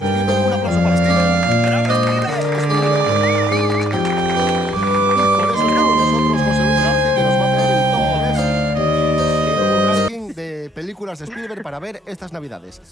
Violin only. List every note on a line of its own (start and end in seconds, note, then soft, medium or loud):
0.00 0.67 G5 medium
0.67 1.91 F5 loud
1.90 2.31 D#5 medium
2.30 3.95 D5 medium
3.93 4.75 G5 medium
4.76 5.55 D6 loud
5.57 6.35 C6 medium
6.36 7.19 G#5 loud
7.17 8.38 G5 medium
8.36 8.77 F5 medium
8.77 10.08 D#5 loud